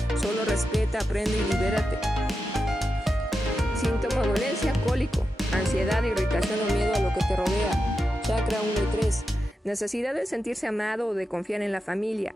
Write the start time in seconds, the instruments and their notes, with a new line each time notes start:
Already playing: fm bass A#1, grand piano D5
0.10 synth pluck D4 F4 A#4
0.23 snare, closed hi-hat
0.48 fm bass A#1, synth pluck D4 F4 A#4, closed hi-hat
0.74 fm bass A#1, kick, closed hi-hat
1.00 fm bass G#1, closed hi-hat
1.26 fm bass A#1, snare, closed hi-hat
1.39 synth pluck D4 F4 A#4
1.50 fm bass G1, grand piano F5, closed hi-hat, mid tom
1.77 fm bass G#1, synth pluck C4 D#4 G#4, grand piano D#5, kick, closed hi-hat
2.03 fm bass G#1, grand piano G#5, closed hi-hat
2.16 synth pluck C4 D#4 G#4
2.29 snare, closed hi-hat
2.54 fm bass G#1, synth pluck C4 D#4 G#4, grand piano G5, closed hi-hat
2.67 grand piano F5
2.81 fm bass G#1, closed hi-hat
3.06 fm bass G1, grand piano D#5, kick, closed hi-hat
3.32 fm bass G#1, grand piano C5, snare, closed hi-hat
3.46 synth pluck C4 D#4 G#4
3.58 fm bass G1, grand piano A#4, kick, closed hi-hat, mid tom
3.84 fm bass G#1, synth pluck C4 D#4 G4, kick, closed hi-hat
4.09 fm bass G#1, grand piano C5, closed hi-hat
4.23 synth pluck C4 D#4 G#4
4.35 grand piano D#5, snare, closed hi-hat
4.62 fm bass G#1, synth pluck C4 D#4 A#4, closed hi-hat
4.75 mid tom
4.88 fm bass G#1, kick, closed hi-hat
5.14 fm bass G1, kick, closed hi-hat
5.39 fm bass G#1, snare, closed hi-hat
5.53 synth pluck C4 D#4 G#4, mid tom
5.64 fm bass G#1, grand piano C5, closed hi-hat, mid tom
5.90 fm bass A#1, synth pluck D4 F4 A#4, grand piano A#4, kick, closed hi-hat
6.16 fm bass A#1, grand piano D5, closed hi-hat
6.31 synth pluck D4 F4 A#4
6.42 grand piano D#5, snare, closed hi-hat
6.68 fm bass A#1, synth pluck D4 F4 A#4, grand piano F5, closed hi-hat
6.81 grand piano F5
6.93 fm bass A#1, grand piano G5, closed hi-hat
7.20 fm bass G#1, grand piano G#5, kick, closed hi-hat
7.45 fm bass A#1, grand piano A#5, snare, closed hi-hat
7.60 synth pluck D4 F4 A#4
7.71 fm bass G#1, grand piano G5, kick, closed hi-hat, mid tom
7.98 fm bass A#1, synth pluck D4 F4 A#4, grand piano F5, kick, closed hi-hat
8.24 fm bass A#1, closed hi-hat
8.37 synth pluck D4 F4 A#4
8.50 snare, closed hi-hat
8.76 fm bass A#1, synth pluck D4 F4 A#4, closed hi-hat
9.02 fm bass A#1, kick, closed hi-hat
9.28 fm bass G#1, closed hi-hat